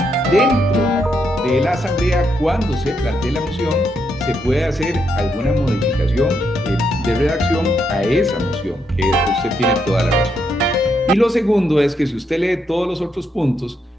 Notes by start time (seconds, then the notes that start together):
0.00 C2 C3 G5
0.13 F5
0.24 D#3 G3 C4 G4 E5
0.39 D#5
0.50 G1 G2 D5
0.73 G3 A#3 D4 G4
1.00 F1
1.13 G4
1.24 A4
1.37 B4
1.48 G1 C5
1.63 F4
1.73 A1 A4
1.87 C5
1.98 A#1 D5
2.12 C5
2.24 A#4
2.37 A4
2.48 F1 A#4
2.61 A4
2.72 G4
2.86 F#4
2.98 C2 G4
3.11 A#4
3.22 D5
3.35 A#4
3.47 F2 A4
3.59 A#4
3.71 C5
3.85 A4
3.96 C2 A#4
4.09 D5
4.21 F5
4.34 D5
4.45 G1
4.83 A5
4.94 F1 G5
5.08 F5
5.18 D#5
5.32 D5
5.43 G1 C5
5.57 F4
5.67 A1 A4
5.82 C5
5.93 A#1 D5
6.17 G1 C5
6.30 A4
6.41 A1 A#4
6.55 D5
6.66 A#1 F5
6.79 A#5
6.91 C2 A5
7.04 F5
7.15 D5
7.29 D#5
7.40 F2 F5
7.54 A4
7.65 C5
7.78 F5
7.89 C2 D#5
8.03 D5
8.15 C5
8.28 B4
8.39 G1 A#4
8.53 D5
8.89 F1
9.02 A#5
9.12 A3 F4 C5 G5
9.26 F#5
9.38 C2 F5
9.51 D#5
9.62 A3 F4 C5 G5
9.76 D#5
9.87 A#1 D5
10.00 D#5
10.11 A#3 F4 C5 D5 A#5
10.25 A4
10.36 F1 A#4
10.50 D4
10.60 A#3 F4 D5 A#5
10.74 C5
10.85 C2
11.09 C4 G4 D#5 G5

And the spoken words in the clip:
Dentro de la asamblea, cuando se plantee la moción, se puede hacer alguna modificación eh, de redacción a esa moción, que usted tiene toda la razón. Y lo segundo es que si usted lee todos los otros puntos,